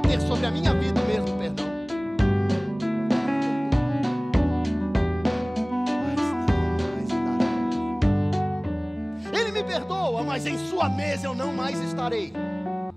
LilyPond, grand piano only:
\new Staff \with { instrumentName = "Grand piano" } { \time 7/8 \key e \dorian \tempo 4 = 98 d'4 g'8 b4 d'8 e'8 | g'4 e'8 e'4 d'8 fis'8 | d'4 g'8 b4 d'8 e'8 | g'4 e'8 e'4 d'8 fis'8 |
d'4 g'8 b4 d'8 e'8 | g''4 e'8 e'4 d'8 fis'8 | }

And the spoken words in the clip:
ter sobre a minha vida o mesmo perdão? Ele me perdoa, mas não mais andará comigo. Ele me perdoa, mas em Sua mesa eu não mais estarei,